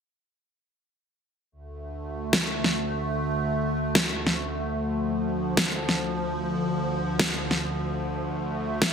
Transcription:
1.52 8.92 D2 medium
1.52 8.92 D3 medium
1.52 4.75 A3 medium
2.33 snare loud
2.64 snare soft
3.95 snare loud
4.27 snare soft
4.76 8.00 F3 medium
5.57 snare loud
5.89 snare soft
7.20 snare loud
7.51 snare soft
8.01 8.92 A3 medium
8.82 snare loud

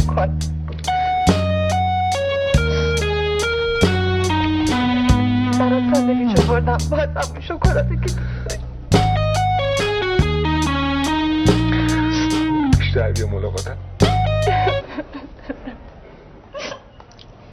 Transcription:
0.00 1.23 D#2 medium
0.41 closed hi-hat soft
0.84 closed hi-hat soft
0.88 1.28 F#5 medium
1.27 2.51 F#2 medium
1.27 1.70 D#5 medium
1.27 snare loud
1.27 closed hi-hat medium
1.69 2.12 F#5 medium
1.69 closed hi-hat soft
2.12 2.55 C#5 medium
2.12 closed hi-hat medium
2.54 3.78 D#2 medium
2.54 2.97 A#4 medium
2.54 kick medium
2.54 closed hi-hat medium
2.97 closed hi-hat medium
3.02 3.41 G#4 medium
3.39 closed hi-hat medium
3.43 3.83 A#4 medium
3.81 5.06 F#2 medium
3.81 snare medium
3.81 closed hi-hat medium
3.87 4.26 F#4 medium
4.24 closed hi-hat medium
4.30 4.69 D#4 medium
4.66 snare soft
4.66 closed hi-hat medium
4.72 6.35 B3 medium
5.09 6.33 G#2 medium
5.09 kick loud
5.09 closed hi-hat medium
5.53 closed hi-hat medium
5.94 closed hi-hat soft
6.36 7.60 D#2 medium
6.36 snare medium
6.36 closed hi-hat medium
6.79 closed hi-hat soft
7.22 closed hi-hat soft
7.64 8.88 B1 medium
7.64 kick loud
7.64 closed hi-hat medium
8.08 closed hi-hat medium
8.50 closed hi-hat medium
8.91 10.15 G#1 medium
8.91 snare medium
8.91 closed hi-hat medium
8.96 9.14 F#5 medium
9.17 9.35 D#5 medium
9.34 9.56 F#5 medium
9.34 closed hi-hat medium
9.59 9.78 C#5 medium
9.77 9.99 G#4 medium
9.77 snare soft
9.77 closed hi-hat medium
10.02 10.21 F#4 medium
10.19 11.42 D#2 medium
10.19 10.41 G#4 medium
10.19 kick loud
10.19 closed hi-hat medium
10.45 10.63 D#4 medium
10.62 closed hi-hat medium
10.67 11.05 C#4 medium
11.04 12.71 D#4 medium
11.04 closed hi-hat medium
11.45 12.69 A#1 medium
11.45 snare medium
11.45 closed hi-hat medium
11.88 closed hi-hat medium
12.30 snare soft
12.30 closed hi-hat medium
12.72 13.96 F#1 medium
12.72 kick medium
12.72 closed hi-hat medium
13.16 closed hi-hat medium
13.57 closed hi-hat medium
14.00 14.82 G#1 medium
14.00 snare medium
14.00 closed hi-hat medium
14.05 14.23 F#5 medium
14.27 14.45 D#5 medium
14.42 closed hi-hat soft
14.48 14.66 F#5 medium
14.68 14.82 C#5 medium

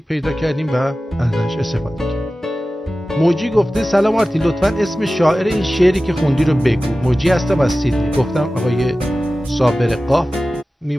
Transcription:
0.23 0.43 A1 medium
0.23 1.09 A3 soft
0.23 0.64 C#4 soft
0.23 0.64 G#4 soft
0.23 0.64 B4 medium
0.68 1.11 C#4 soft
0.68 1.11 G#4 soft
0.68 1.12 B4 medium
1.11 1.32 E2 medium
1.11 1.97 E3 soft
1.32 1.74 E2 medium
1.32 1.95 C#4 medium
1.32 1.95 G#4 medium
1.32 1.96 B4 medium
1.76 1.97 A1 medium
1.98 2.19 B1 medium
1.98 2.85 B3 medium
1.98 2.28 D4 medium
1.98 2.28 A4 medium
1.98 2.28 C#5 medium
2.43 3.05 D4 soft
2.43 3.06 A4 soft
2.43 3.06 C#5 soft
2.86 3.07 F#2 medium
2.86 3.73 F#3 soft
3.08 3.49 F#2 medium
3.08 3.71 D4 soft
3.08 3.72 A4 soft
3.08 3.72 C#5 medium
3.52 3.73 B1 medium
3.74 4.15 A1 medium
3.74 4.61 A2 soft
3.74 4.37 G#3 soft
3.74 4.38 C#4 soft
3.74 4.60 C#4 medium
3.74 4.38 E4 medium
3.74 5.02 C#5 soft
3.74 kick soft
3.74 closed hi-hat soft
3.74 shaker medium
3.96 closed hi-hat soft
3.96 shaker soft
4.18 4.59 A1 medium
4.18 cross-stick medium
4.18 closed hi-hat soft
4.18 shaker medium
4.40 5.03 G#3 medium
4.40 5.03 C#4 medium
4.40 5.03 E4 medium
4.40 kick soft
4.40 closed hi-hat soft
4.40 shaker soft
4.62 5.24 E2 medium
4.62 5.48 E3 soft
4.62 5.11 E4 medium
4.62 kick medium
4.62 cross-stick medium
4.62 closed hi-hat soft
4.62 shaker medium
4.85 closed hi-hat soft
4.85 shaker soft
5.06 5.47 G#3 soft
5.06 5.47 C#4 soft
5.06 5.47 E4 medium
5.06 5.54 F#4 medium
5.06 closed hi-hat soft
5.06 shaker medium
5.28 5.49 A1 medium
5.28 closed hi-hat soft
5.28 shaker soft
5.50 5.91 C#2 medium
5.50 6.36 C#3 medium
5.50 6.13 G#3 medium
5.50 6.13 B3 soft
5.50 6.13 E4 medium
5.50 5.95 E4 medium
5.50 kick soft
5.50 cross-stick medium
5.50 closed hi-hat soft
5.50 shaker medium
5.73 closed hi-hat soft
5.73 shaker soft
5.94 6.35 C#2 medium
5.94 6.20 E4 medium
5.94 closed hi-hat soft
5.94 shaker medium
6.16 6.79 E3 medium
6.16 6.79 A#3 medium
6.16 6.79 D4 medium
6.16 7.05 D4 medium
6.16 cross-stick medium
6.16 closed hi-hat soft
6.16 shaker soft
6.38 7.00 C2 medium
6.38 7.24 C3 soft
6.38 kick medium
6.38 closed hi-hat soft
6.38 shaker medium
6.60 closed hi-hat soft
6.60 shaker soft
6.81 7.22 E3 soft
6.81 7.23 A#3 medium
6.81 7.23 D4 medium
6.81 cross-stick soft
6.81 closed hi-hat soft
6.81 shaker medium
7.03 7.24 C2 medium
7.03 closed hi-hat soft
7.03 shaker soft
7.25 7.66 B1 medium
7.25 8.11 B2 medium
7.25 7.69 F#3 medium
7.25 7.69 A3 soft
7.25 7.70 D4 medium
7.25 8.18 D4 medium
7.25 kick medium
7.25 closed hi-hat soft
7.25 shaker medium
7.47 closed hi-hat soft
7.47 shaker soft
7.69 8.10 B1 medium
7.69 cross-stick medium
7.69 closed hi-hat soft
7.69 shaker medium
7.91 8.54 F#3 medium
7.91 8.54 A3 medium
7.91 8.54 D4 medium
7.91 kick soft
7.91 closed hi-hat soft
7.91 shaker soft
8.13 8.75 F#2 medium
8.13 8.99 F#2 medium
8.13 8.62 E4 medium
8.13 kick medium
8.13 cross-stick medium
8.13 closed hi-hat soft
8.13 shaker medium
8.35 9.19 D5 soft
8.35 closed hi-hat soft
8.35 shaker soft
8.56 8.85 F#3 medium
8.56 8.85 A3 medium
8.56 8.86 D4 medium
8.56 9.02 F#4 medium
8.56 closed hi-hat soft
8.56 shaker medium
8.78 8.99 B1 medium
8.78 closed hi-hat soft
8.78 shaker soft
9.00 9.42 G#1 medium
9.00 9.86 G#2 soft
9.00 9.44 F#3 medium
9.00 9.45 B3 medium
9.00 9.45 D4 medium
9.00 9.44 D4 medium
9.00 kick soft
9.00 cross-stick soft
9.00 closed hi-hat soft
9.00 shaker medium
9.23 closed hi-hat soft
9.23 shaker soft
9.44 9.85 B1 medium
9.44 9.71 D4 medium
9.44 closed hi-hat soft
9.44 shaker medium
9.66 10.29 G#3 medium
9.66 10.29 B3 medium
9.66 10.56 C#4 medium
9.66 10.29 F4 medium
9.66 cross-stick soft
9.66 closed hi-hat soft
9.66 shaker soft
9.88 10.50 C#2 medium
9.88 10.63 C#3 soft
9.88 kick medium
9.88 closed hi-hat soft
9.88 shaker medium
10.10 closed hi-hat soft
10.10 shaker soft
10.32 10.63 G#3 medium
10.32 10.63 B3 soft
10.32 10.63 F4 medium
10.32 cross-stick soft
10.32 closed hi-hat soft
10.32 shaker medium
10.54 10.63 C#2 medium
10.54 closed hi-hat soft
10.54 shaker soft

